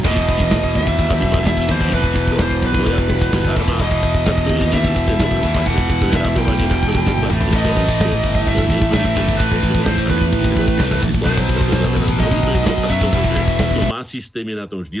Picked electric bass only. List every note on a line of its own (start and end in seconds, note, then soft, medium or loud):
0.04 0.26 E1 medium
0.28 0.50 E1 medium
0.52 0.73 E1 medium
0.76 0.97 D#2 medium
0.98 1.20 D#2 loud
1.22 1.44 E1 medium
1.45 1.67 E1 medium
1.69 1.90 D#2 medium
1.92 2.14 E1 medium
2.16 2.37 E1 medium
2.40 2.61 E1 loud
2.63 2.84 B1 loud
2.86 3.08 E1 loud
3.10 3.31 E1 loud
3.32 3.54 G1 medium
3.56 3.78 E1 loud
3.80 4.01 E1 medium
4.03 4.24 E1 medium
4.26 4.48 E1 medium
4.50 4.71 D#2 loud
4.73 4.95 D#2 loud
4.97 5.18 E1 loud
5.19 5.41 E1 medium
5.43 5.64 D#2 medium
5.66 5.88 E1 medium
5.89 6.11 E1 medium
6.12 6.34 E1 medium
6.36 6.58 B1 medium
6.59 6.81 E1 loud
6.83 7.04 E1 medium
7.06 7.28 G1 medium
7.30 7.51 A1 medium
7.53 7.75 A1 medium
7.77 7.98 A1 medium
8.00 8.21 A1 medium
8.24 8.45 G1 loud
8.47 8.68 G1 loud
8.70 8.91 A1 medium
8.93 9.15 A1 medium
9.16 9.38 G1 medium
9.41 9.62 A1 loud
9.63 9.85 A1 medium
9.87 10.08 A1 medium
10.10 10.31 E2 loud
10.33 10.54 A1 loud
10.56 10.77 A1 loud
10.80 11.01 C2 medium
11.03 11.24 A#1 medium
11.26 11.47 B1 loud
11.49 11.71 B1 medium
11.73 11.94 B1 loud
11.97 12.18 A1 medium
12.20 12.41 A1 loud
12.43 12.64 B1 medium
12.66 12.87 B1 medium
12.90 13.11 F#2 loud
13.12 13.34 E1 medium
13.36 13.57 E1 medium
13.59 13.81 E1 loud
13.82 13.91 B1 medium